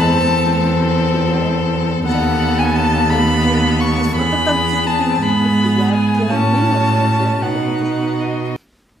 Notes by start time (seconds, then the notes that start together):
0.00 E2 C4 A4 A5
2.06 D#2 B3 A4 F#5
2.59 G#5
2.76 A5
3.10 B3 A4 B5
3.80 C#6
4.15 E2 B3 G#4 B5
4.87 A5
5.21 G#2 B3 G#4 B5
5.94 G#5
6.30 A2 C#4 F#4 A5
7.41 B2 D#4 F#4 F#5
8.20 D#5